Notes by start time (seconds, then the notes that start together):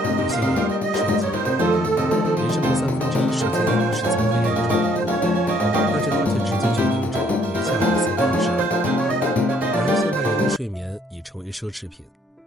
Already playing: A#4 C5 D#5
0.04 G2 C3 A#3 D#4 G4, pandeiro
0.17 A#3 D#4 G4 A#4 C5 D#5, pandeiro
0.30 D#4 A#4 C5 D#5 F5, pandeiro
0.42 C3 A#4 C5 D#5, pandeiro
0.56 C3 G3 A#3 D#4 G4 A#4 C5 D#5, pandeiro
0.69 A#4 C5 D#5, pandeiro
0.81 D#5, muted cavaquinho stroke, pandeiro
0.94 A#3 D#4 G4 A#4 C5 D#5, pandeiro
1.08 G2 G3, pandeiro
1.21 A#4 C5 C#5 D#5, pandeiro
1.32 A#3 D#4 G4 A#4 C5 D#5, pandeiro
1.45 C3 A#4 C5 D#5, pandeiro
1.59 F2 D#3 F3 A3 C4 F4 A4 C5 D#5, pandeiro
1.73 D#3 A3 C4 A4 C5 D#5, pandeiro
1.85 muted cavaquinho stroke, pandeiro
1.97 C3 A4 C5 D#5, pandeiro
2.11 C3 D#3 F3 A3 C4, pandeiro
2.25 D#3 A3 C4 A4 C5 D#5, pandeiro
2.37 F4 A4 C5 D#5, pandeiro
2.49 F3 A4 C5 D#5, pandeiro
2.62 F2 C3 D#3 A3 C4 F4 A4 C5 D#5, pandeiro
2.76 A4 C5 D#5, pandeiro
2.88 muted cavaquinho stroke, pandeiro
3.01 D#3 A3 C4 A4 C5 D#5, pandeiro
3.14 C3, pandeiro
3.28 A4 C5 D#5, pandeiro
3.40 D#3 A3 C4 F4 A4 A#4 C5 D#5, pandeiro
3.52 F3 A4 C5 D#5, pandeiro
3.66 A#2 F3 G#3 C#4 A#4 C#5 F5 G#5, pandeiro
3.79 C#5 F5 G#5, pandeiro
3.91 muted cavaquinho stroke, pandeiro
4.03 F3 G#3 C#4 C#5 F5 G#5, pandeiro
4.18 F2 A#2, pandeiro
4.31 F3 G#3 C#4 C#5 F5 G#5, pandeiro
4.44 A#4 C#5 D#5 F5 G#5, pandeiro
4.55 A#2 C#5 F5 G#5, pandeiro
4.69 A#2 F3 G#3 C#4 A#4 C#5 F5 G#5, pandeiro
4.82 C#5 F5 G#5, pandeiro
4.95 C5, muted cavaquinho stroke, pandeiro
5.07 F3 G#3 C#4 C#5 F5 G#5, pandeiro
5.22 F2 F3, pandeiro
5.35 C#5 F5 G#5, pandeiro
5.47 F3 G#3 C#4 A#4 C#5 D#5 F5 G#5, pandeiro
5.60 G#2 C#5 F5 G#5, pandeiro
5.73 G2 F3 A#3 C#4 G4 A#4 C#5 F5, pandeiro
5.87 F3 A#3 C#4 A#4 C#5 F5, pandeiro
5.98 muted cavaquinho stroke, pandeiro
6.11 C#3 A#4 C#5 F5, pandeiro
6.26 G2 F3 A#3 C#4, pandeiro
6.39 F3 A#3 C#4 A#4 C#5 F5, pandeiro
6.51 G4 A#4 C#5 F5, pandeiro
6.62 A#2 A#4 C#5 F5, pandeiro
6.77 C3 A#3 E4 G4 A#4 C5 E5, pandeiro
6.89 A#4 C5 E5, pandeiro
7.02 muted cavaquinho stroke, pandeiro
7.14 A#3 E4 G4 A#4 C5 E5, pandeiro
7.29 G2 G3, pandeiro
7.42 A#4 C5 E5, pandeiro
7.54 A#3 E4 G4 A#4 C5 E5, pandeiro
7.65 E3 A#4 C5 E5, pandeiro
7.79 F3 A#3 D#4 G#4 C5 F5, pandeiro
7.93 A#3 D#4 G#4 C5 F5, pandeiro
8.05 muted cavaquinho stroke, pandeiro
8.17 C3 G#4 C5 C#5 F5, pandeiro
8.33 C3 F3 A#3 D#4 G#4, pandeiro
8.45 G#4 C5 F5, pandeiro
8.57 D#4 G#4 C5 F5, pandeiro
8.70 F3 G#4 C5 F5, pandeiro
8.84 C3 F3 A#3 D#4 G#4 C5 F5, pandeiro
8.97 G#4 C5 C#5 F5, pandeiro
9.09 D#5, muted cavaquinho stroke, pandeiro
9.21 A#3 D#4 G#4 C5 F5, pandeiro
9.36 C3, pandeiro
9.48 G#4 C5 C#5 F5, pandeiro
9.61 A#3 D#4 G#4 C5 D#5 F5, pandeiro
9.73 F3 G#4 C5 D5 F5, pandeiro
9.87 G3 D4 F4 A#4 D5 G5, pandeiro
10.00 A#4 D5 G5, pandeiro
10.12 C5, muted cavaquinho stroke, pandeiro
10.24 D3 D4 F4 A#4 D5 G5, pandeiro
10.39 D3 G3, pandeiro
10.51 A#4 D5 G5, pandeiro